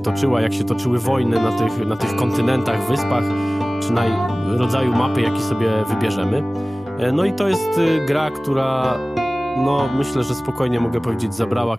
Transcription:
Already playing: D3 B3
0.06 G2 D4
0.73 D4
1.04 G2
1.35 F4
1.68 D4
1.99 G2 A3
2.33 D4
2.66 F4
2.97 G2 D4
3.30 A3
3.60 D4
3.96 G2 F4
4.29 D4
4.63 A3
4.92 G2 D4
5.25 D4
5.89 G2 B3
6.23 B3
6.55 B3
6.86 G2
7.20 B3
7.53 A4
7.84 D2 C5
8.17 A3
8.82 D2 C5
9.17 F4
9.79 D2 D4
10.76 E2
11.08 F#2
11.40 G2

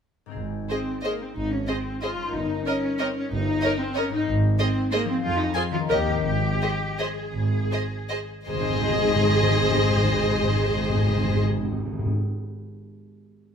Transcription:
0.26 G#2 C4 D#4
0.31 G#4
0.36 G#1 G#2
0.69 C4 G#4 C5 D#5
1.03 A#3 G#4 C5 D#5
1.20 C4
1.35 G#1 D#4
1.50 C#4
1.67 C4 G#4 C5 D#5
2.02 F4 G#4 C5 D#5
2.15 G2
2.20 C#4
2.24 D#4
2.29 A#4
2.34 G1 D#4
2.65 C#4 A#4 C#5 D#5
2.99 C4 A#4 C#5 D#5
3.16 C#4
3.31 G1 D#4
3.62 A#4 C#5 D#5
3.80 C4
3.93 C#4 C#5 D#5
3.97 A#4
4.09 G#2 D#4
4.14 C4
4.18 D#4
4.23 C5
4.28 G#1
4.59 C4 G#4 C5 D#5
4.91 A#3 G#4 C5 D#5
5.05 F3 C4
5.09 C4
5.13 G#4
5.19 C5
5.23 F2 F4
5.39 D#4
5.55 F4 G#4 C5 G#5
5.71 D#3 F4
5.76 C#4
5.80 A#4
5.85 D#5
5.89 D#2 G4 A#4 C#5 D#5
6.06 G#2
6.11 C4
6.15 C5
6.19 D#5
6.24 G#1 G#2 G4
6.61 G#4 C5 D#5
6.98 G#4 C5 D#5
7.34 G#1
7.71 G#4 C5 D#5
8.10 G#4 C5 D#5
8.46 G#1 G#2 G#4 C5 D#5
8.54 G#2 G#3
8.61 G#2 C4
8.68 G#2 C5
8.75 G#2 D#5
8.82 G#2 C6
8.89 G#2
8.96 G#2
9.02 G#2
9.09 G#2
9.16 G#2
9.23 G#2
9.29 G#2
9.37 G#2
9.43 G#2
9.49 G#2
9.56 G#2
9.63 G#2
9.70 G#2
9.76 G#2
9.83 G#2
9.90 G#2
9.97 G#2
10.03 G#2
10.10 G#2
10.17 G#2
10.23 G#2
10.29 G#2
10.36 G#2
10.43 G#2
10.49 G#2
10.55 G#2
10.63 G#2
10.69 G#2
10.76 G#2
10.83 G#2
10.90 G#2
10.96 G#2
11.03 G#2
11.10 G#2
11.16 G#2
11.23 G#2
11.30 G#2
11.36 G#2
11.44 G#2
11.51 G#2
11.58 G#2
11.65 G#2
11.71 G#2
11.78 G#2
11.85 G#2
11.92 G#2
11.99 G#2
12.06 G#2

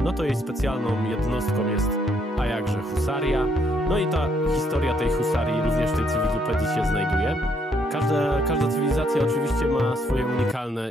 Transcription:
Already playing: A#3 D4 G4
0.00 A#1
0.29 A#2
0.59 G#1 G#3 D#4 F#4 B4
0.89 G#2
1.18 G#1
1.48 G#2
1.78 G#1
2.07 G#2
2.37 G#1
2.67 G#2
2.96 D#2 D#3 D#4 F#4 A#4
3.26 D#1
3.56 D#2
3.86 D#1
4.15 D#2 A#4
4.45 D#1
4.75 D#2
5.04 D#1
5.34 D#2 D#5
5.64 D#1
5.93 D#2
6.23 D#1
6.53 D#2 F#5
6.83 D#1
7.12 D#2
7.42 D#1
7.72 A#1 A#3 D4 G4
8.01 A#2
8.31 A#1
8.61 A#2
8.90 A#1 A#4
9.20 A#2
9.50 A#1
9.79 A#2
10.09 G#1 G#3 D#4 F#4 B4
10.39 G#2

